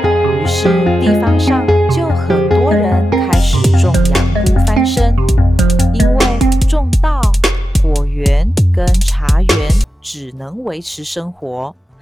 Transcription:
<<
  \new Staff \with { instrumentName = "Nylon-string guitar" } { \time 4/4 \key f \minor \tempo 4 = 146 aes'4 r8 g'8 f'4 ees'4 | aes'4 r8 g'8 aes'4. bes'8 | r1 | r1 |
r1 | r1 | }
  \new Staff \with { instrumentName = "French horn section" } { \time 4/4 \key f \minor <f aes c' aes'>1~ | <f aes c' aes'>1 | r1 | r1 |
r1 | r1 | }
  \new Staff \with { instrumentName = "Synth pluck" } { \clef bass \time 4/4 \key f \minor <f, aes c'>8 c8 f,8 f8 f,8 aes8 f,8 c'8 | f,8 c8 f,8 f8 f,8 aes8 f,8 c'8 | f,8 c8 f,8 f8 f,8 aes8 f,8 c'8 | f,8 c8 f,8 f8 f,8 aes8 f,8 c'8 |
r1 | r1 | }
  \new Staff \with { instrumentName = "808-style bass" } { \clef bass \time 4/4 \key f \minor r1 | r1 | f,,8 aes,16 f,8 c16 f,,4 aes,,16 f,,8. r8 | f,,8. aes,,8. f,,8 g,,16 f,,16 f,,4 f,,8 |
f,,8 f,16 f,,8 g,,16 f,,4~ f,,16 f,,4~ f,,16 | f,,8 f,16 f,8 ees,,16 f,,4 f,,8 aes,16 f,,16 f,,8 | }
  \new DrumStaff \with { instrumentName = "Drums" } \drummode { \time 4/4 r4 r4 r4 r4 | r4 r4 r4 r4 | <cymc hh>8. hh16 r8 hh16 hh16 <hh sn>8. hh16 r16 hh8. | hh8. hh16 r8 hh16 hh16 hh8 hh8 sn8 hh16 hh16 |
hh8. hh16 r8 hh16 hh16 <hh sn>8. hh16 r16 hh8. | hh8. hh16 \tuplet 3/2 { r16 r16 r16 hh16 hh16 hh16 } hh8 hh8 sn8 hho16 hh16 | }
>>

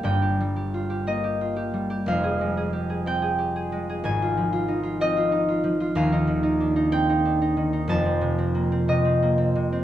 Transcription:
\new Staff \with { instrumentName = "Harp" } { \time 6/8 \key f \dorian \tempo 4. = 62 << { <ees'' f'' g''>4. ees''4. | f''4. g''4. | aes''4. ees''4. | \key c \dorian f''4. g''4. |
a''4. ees''4. | } \\ { <g,, g, g bes g'>16 g'16 g16 g'16 f'16 g'16 bes16 g'16 f'16 g'16 g16 g'16 | <f,, f,>16 aes'16 aes16 aes'16 g'16 aes'16 c'16 aes'16 g'16 aes'16 aes16 aes'16 | <aes,, aes,>16 f'16 f16 f'16 ees'16 f'16 c'16 f'16 ees'16 f'16 f16 f'16 | <ees,, ees,>16 ees'16 ees16 ees'16 d'16 ees'16 c'16 ees'16 d'16 ees'16 ees16 ees'16 |
<f,, f,>16 c'16 c16 c'16 bes16 c'16 c16 c'16 bes16 c'16 c16 c'16 | } >> }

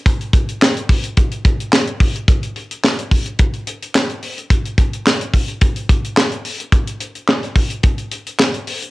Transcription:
\new DrumStaff \with { instrumentName = "Drums" } \drummode { \time 4/4 \tempo 4 = 108 <hh bd>16 hh16 <hh bd>16 hh16 <hc sn>16 hh16 <hho bd>16 hh16 <hh bd>16 hh16 <hh bd>16 hh16 <hc sn>16 hh16 <hho bd>16 hh16 | <hh bd>16 hh16 hh16 hh16 <hc sn>16 hh16 <hho bd>16 hh16 <hh bd>16 hh16 hh16 hh16 <hc sn>16 hh16 hho16 hh16 | <hh bd>16 hh16 <hh bd>16 hh16 <hc sn>16 hh16 <hho bd>16 hh16 <hh bd>16 hh16 <hh bd>16 hh16 <hc sn>16 hh16 hho16 hh16 | <hh bd>16 hh16 hh16 hh16 <hc sn>16 hh16 <hho bd>16 hh16 <hh bd>16 hh16 hh16 hh16 <hc sn>16 hh16 hho16 hh16 | }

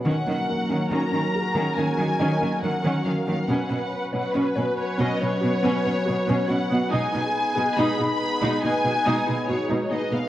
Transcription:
<<
  \new Staff \with { instrumentName = "Violin section" } { \time 4/4 \key ees \minor \tempo 4 = 70 ges''4 bes''4 aes''4 ges''8 f''16 f''16 | fis''4 b'8 cis''16 ees''16 cis''4. fis''8 | aes''4 ces'''4 aes''4 des''8 ees''16 f''16 | }
  \new Staff \with { instrumentName = "Felt piano" } { \time 4/4 \key ees \minor r8 <bes bes'>4 aes'4 ees''4.~ | ees''4. r2 r8 | r2. ges'4 | }
  \new Staff \with { instrumentName = "Analog synth pad" } { \time 4/4 \key ees \minor <ges des' ges' bes'>1 | <fis cis' fis' b'>1 | <ces' ees' ces''>1 | }
  \new Staff \with { instrumentName = "Viola section" } { \time 4/4 \key ees \minor << { bes'1 | b'1 | aes'1 | } \\ { des'16 des'16 r16 des'16 des'16 des'16 r16 des'16 des'16 bes16 des'16 des'16 bes16 des'16 des'16 bes16 | cis'16 cis'16 r16 cis'16 cis'16 cis'16 r16 cis'16 cis'16 b16 cis'16 cis'16 b16 cis'16 cis'16 b16 | ees'16 ees'16 r16 ees'16 ees'16 ees'16 r16 ees'16 ees'16 ces'16 ees'16 ees'16 ces'16 ees'16 ees'16 ces'16 | } >> }
  \new Staff \with { instrumentName = "Synth pluck" } { \time 4/4 \key ees \minor ees16 bes16 r16 des'16 ees16 des'16 r16 ees16 bes16 ges16 ees16 bes16 ges16 ees16 ges16 des'16 | b16 b'16 r16 cis''16 b16 cis''16 r16 b16 b'16 fis'16 b16 b'16 fis'16 b16 fis'16 cis''16 | aes16 ees'16 r16 aes'16 aes16 aes'16 r16 aes16 ees'16 ces'16 aes16 ees'16 ces'16 aes16 ces'16 aes'16 | }
  \new Staff \with { instrumentName = "Cello section" } { \clef bass \time 4/4 \key ees \minor ees16 ees16 r16 ees16 ees16 ees16 r16 ees16 ees16 ees16 ees16 ees16 ees16 ees16 ees16 ees16 | b,16 b,16 r16 b,16 b,16 b,16 r16 b,16 b,16 b,16 b,16 b,16 b,16 b,16 b,16 b,16 | ces16 ces16 r16 ces16 ces16 ces16 r16 ces16 ces16 ces16 ces16 ces16 ces16 ces16 ces16 ces16 | }
>>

